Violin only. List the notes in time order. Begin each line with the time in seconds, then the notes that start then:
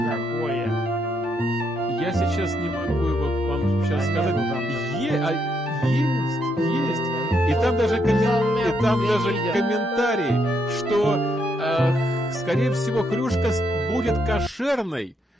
Already playing: A5
0.11 E5
0.49 F5
0.67 G5
0.85 F5
1.23 A5
1.40 A#5
1.60 A5
1.78 F5
1.98 G5
2.16 F5
2.33 E5
2.73 D5
2.90 A#4
3.83 D5
3.99 E5
4.18 F5
4.37 G5
4.56 E5
4.93 F5
5.10 G5
5.66 A5
5.84 A#5
6.41 C6
6.58 A#5
7.32 A5
7.51 F5
7.89 G5
8.06 A5
8.24 A#5
8.41 C6
8.60 A#5
8.80 C6
9.35 A#5
9.53 G5
10.28 F5
10.46 D5
10.86 E5
11.03 F5
11.40 G#5
11.61 G5
11.78 A5
11.97 E5
12.35 D5
12.53 C5
12.72 D5
13.11 E5
13.30 E5
14.07 F5